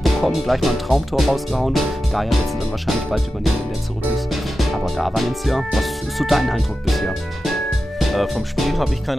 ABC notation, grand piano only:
X:1
M:4/4
L:1/8
Q:1/4=105
K:D
V:1 name="Grand piano"
[DFA] z [DFB] z [DFA] z [DFA] z | [DFB] z [DFA] z [DFB] z [DFA] z | [DF^GA] z [DFA] z [DFA] z [DFA] z | [DFA] z [D=F^FA] z [DEFB] z [DFA] z |]